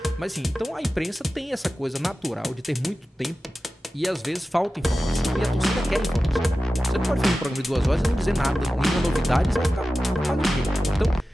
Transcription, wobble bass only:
X:1
M:4/4
L:1/16
Q:"Swing 16ths" 1/4=150
K:Em
V:1 name="Wobble bass" clef=bass
z16 | z16 | z16 | E,,,4 B,,, B,,,4 E,,,6 E,,- |
E,, B,,,4 B,,,4 z4 F,,,3 | E,,,4 B,,, B,,,4 E,,,6 E,,- | E,, B,,,4 D,,3 E,,,2 G,,,4 E,,,2 |]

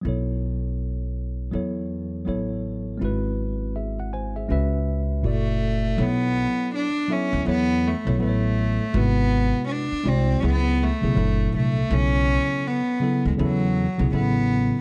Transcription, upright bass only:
X:1
M:4/4
L:1/16
Q:"Swing 16ths" 1/4=81
K:Bdor
V:1 name="Upright bass" clef=bass
B,,,8 E,,4 A,,,4 | G,,,8 C,,4 F,,,4 | B,,,3 z4 D,, E,,3 B,,, A,,,4 | G,,,4 z2 ^B,,,2 C,,3 =B,,, F,,,2 =C,,2 |
B,,,3 z4 D,, E,,3 B,,, A,,,4 |]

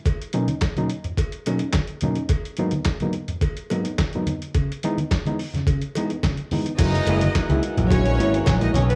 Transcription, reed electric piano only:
X:1
M:4/4
L:1/16
Q:1/4=107
K:F#mix
V:1 name="Reed electric piano"
z2 [B,,F,A,CD] [CD] z [B,,F,A,CD] z4 [B,,F,A,CD] [CD] z2 [B,,F,A,CD] [CD] | z2 [G,,F,A,B,D] [B,D] z [G,,F,A,B,D] z4 [G,,F,A,B,D] [B,D] z [G,,F,A,B,D] [B,D] z | C, z [E,G,B,D] [B,D] z [E,G,B,D] z C, C, z [E,G,B,D] [B,D] C, z [E,G,B,D] [B,D] | F, z [G,A,E] [A,E] z [G,A,E] z F, F, z [G,A,E] [A,E] F, [G,A,E] [CD] z |]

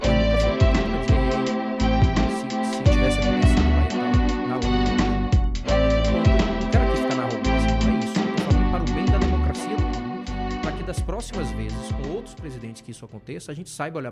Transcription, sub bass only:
X:1
M:4/4
L:1/16
Q:"Swing 16ths" 1/4=85
K:G
V:1 name="Sub bass" clef=bass
A,,,3 G,,, E,,,2 z4 A,,,3 z3 | G,,,3 B,,, D,,2 z4 G,,,2 G,,,2 E,,,2 | A,,,3 G,,, E,,,2 z4 A,,,3 z3 | G,,,3 B,,, D,,2 z4 G,,,2 G,,,2 E,,,2 |
A,,,3 G,,, E,,,2 z4 A,,,3 z3 |]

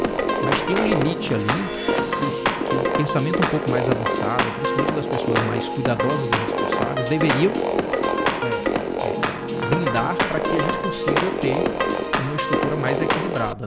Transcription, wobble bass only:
X:1
M:4/4
L:1/16
Q:"Swing 16ths" 1/4=124
K:Fm
V:1 name="Wobble bass" clef=bass
F,,,2 F,,, A,,,3 A,,,3 z6 F,,, | z4 z _G,,,4 z2 F,,,3 F,,,2- | F,,,2 F,,, z4 F,,,4 F,,,3 z2 | z4 z _G,,,4 z2 F,,,3 F,,,2- |
F,,,2 F,,, E,,,2 z2 F,,,4 z4 z | z4 z _G,,,4 z2 F,,,3 F,,,2- | F,,,2 F,,, z4 F,,,4 F,,,3 z2 |]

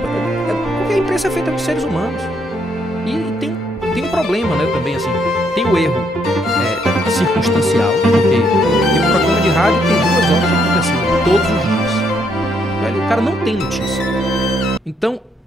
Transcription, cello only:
X:1
M:6/8
L:1/16
Q:3/8=99
K:F
V:1 name="Cello" clef=bass
B,,6 B,,6 | C,6 E,,6 | F,,6 A,,6 | F,, F,, F,, F,, z2 E,, E,, E,, E,, z E,, |
F,, F,, F,, F,, z2 F,, F,, F,, F,, z F,, | G,, G,, G,, G,, z2 ^F,, F,, F,, F,, z F,, | G,, G,, G,, G,, z2 G,, G,, G,, G,, z G,, | [K:C] D,,6 E,,6 |
F,,12 | E,,6 A,,6 | G,,8- G,,2 z2 | C,,12 |]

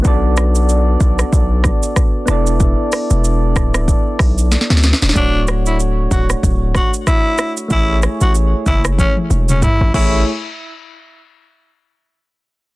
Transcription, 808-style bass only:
X:1
M:4/4
L:1/16
Q:"Swing 16ths" 1/4=94
K:A
V:1 name="808-style bass" clef=bass
B,,,6 B,,,2 B,,,3 z3 E,,,2- | E,,,2 z E,,,3 D,,,3 z B,,,3 D,,2 E,,, | D,,,6 D,,,2 D,,,3 z4 z | A,,,3 A,,,3 F,,,3 z E,,,3 A,,, A,,,2 |
z16 |]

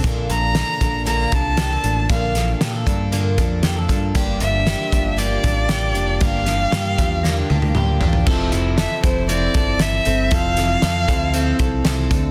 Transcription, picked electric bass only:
X:1
M:4/4
L:1/16
Q:1/4=117
K:F
V:1 name="Picked electric bass" clef=bass
B,,,2 B,,,3 z B,,,4 C,,4 A,,,2 | B,,,4 B,,2 G,,4 F,,2 F,,2 G,,2 | G,,,2 G,,,3 z G,,,4 A,,,4 F,,,2 | G,,,4 G,,2 E,,4 D,,2 D,,2 E,,2 |
F,,,2 F,,,3 z F,,,4 G,,,4 G,,,2 | F,,,4 F,,2 D,,4 C,,2 C,,2 D,,2 |]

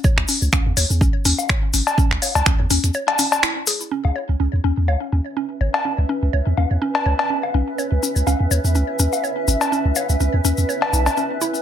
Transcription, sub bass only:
X:1
M:4/4
L:1/16
Q:"Swing 16ths" 1/4=124
K:C#m
V:1 name="Sub bass" clef=bass
z C,, z C,, C,, E,, D,, E,, C,, z D,, z3 G,,, z | z C,, z C,, C,, E,, D,, E,, z8 | z C,, z C,, C,, E,, D,, E,, C,, z D,, z3 G,,, z | z C,, z C,, C,, E,, D,, E,, z2 C,, z3 B,,, z |
z C,, z C,, C,, E,, D,, E,, C,, z D,, z3 G,,, z | z C,, z C,, C,, E,, D,, E,, z2 B,,, z4 z |]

